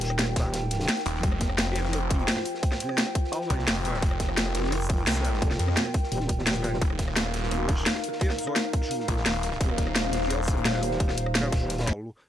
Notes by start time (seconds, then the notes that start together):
Already playing: D#1 D#4 A#4 G5
0.01 snare, closed hi-hat
0.10 cross-stick
0.19 snare, closed hi-hat
0.27 cross-stick
0.36 D#1, kick, snare, closed hi-hat
0.54 snare, closed hi-hat
0.71 snare, closed hi-hat
0.80 snare, closed hi-hat
0.88 snare, closed hi-hat
0.97 snare, closed hi-hat
1.05 D#1, snare, closed hi-hat, open hi-hat
1.15 snare
1.23 F1 F4 C5, kick, closed hi-hat
1.32 cross-stick
1.41 kick, snare, closed hi-hat
1.50 cross-stick
1.58 snare, closed hi-hat
1.67 cross-stick
1.75 F1, snare, closed hi-hat
1.85 snare
1.93 cross-stick, closed hi-hat
2.11 kick, closed hi-hat
2.19 closed hi-hat
2.27 snare, closed hi-hat
2.37 snare
2.45 closed hi-hat, open hi-hat
2.54 snare
2.63 kick, closed hi-hat
2.72 cross-stick, snare
2.80 closed hi-hat
2.89 cross-stick
2.98 snare, closed hi-hat
3.07 cross-stick
3.15 kick, closed hi-hat
3.24 snare
3.33 closed hi-hat
3.41 snare
3.50 C2, kick, closed hi-hat
3.59 snare
3.67 F1, snare, closed hi-hat, open hi-hat
3.84 snare, closed hi-hat, open hi-hat
3.94 snare
4.02 F1 A#4, kick, closed hi-hat
4.11 cross-stick
4.20 kick, snare, closed hi-hat
4.29 cross-stick
4.37 snare, closed hi-hat
4.46 cross-stick
4.55 F1, snare, closed hi-hat
4.63 snare
4.72 cross-stick, closed hi-hat
4.89 kick, closed hi-hat
4.97 closed hi-hat
5.06 C2, snare, closed hi-hat
5.16 snare
5.25 closed hi-hat, open hi-hat
5.34 snare
5.42 F1, kick, closed hi-hat
5.50 cross-stick, snare
5.59 F2, closed hi-hat
5.68 cross-stick
5.76 snare, closed hi-hat
5.86 cross-stick
5.94 kick, closed hi-hat
6.03 snare
6.12 D#1, closed hi-hat
6.20 snare
6.29 kick, closed hi-hat
6.39 snare
6.46 snare, closed hi-hat, open hi-hat
6.64 snare, closed hi-hat, open hi-hat
6.73 snare
6.82 D#1 D#4 A#4 F5, kick, closed hi-hat
6.90 cross-stick
6.99 kick, snare, closed hi-hat
7.08 cross-stick
7.16 snare, closed hi-hat
7.25 cross-stick
7.34 D#1, snare, closed hi-hat
7.43 snare
7.51 cross-stick, closed hi-hat
7.69 kick, closed hi-hat
7.78 closed hi-hat
7.86 snare, closed hi-hat
7.95 snare
8.04 closed hi-hat, open hi-hat
8.12 snare
8.21 kick, closed hi-hat
8.30 cross-stick, snare
8.39 closed hi-hat
8.47 cross-stick
8.56 snare, closed hi-hat
8.65 cross-stick
8.73 kick, closed hi-hat
8.82 snare
8.91 closed hi-hat
9.00 snare
9.08 A#1, kick, closed hi-hat
9.17 snare
9.25 D#1, snare, closed hi-hat, open hi-hat
9.43 snare, closed hi-hat, open hi-hat
9.51 snare
9.61 D#1 C5, kick, closed hi-hat
9.69 cross-stick
9.78 kick, snare, closed hi-hat
9.87 cross-stick
9.95 snare, closed hi-hat
10.04 cross-stick
10.13 D#1, snare, closed hi-hat
10.22 snare
10.30 cross-stick, closed hi-hat
10.48 kick, closed hi-hat
10.57 closed hi-hat
10.65 D#1, snare, closed hi-hat
10.74 snare
10.83 closed hi-hat, open hi-hat
10.91 snare
11.00 kick, closed hi-hat
11.09 cross-stick, snare
11.17 closed hi-hat
11.26 cross-stick
11.35 snare, closed hi-hat
11.44 cross-stick
11.52 D#1, kick, snare, closed hi-hat
11.70 snare, closed hi-hat
11.78 snare, closed hi-hat
11.87 kick, snare, closed hi-hat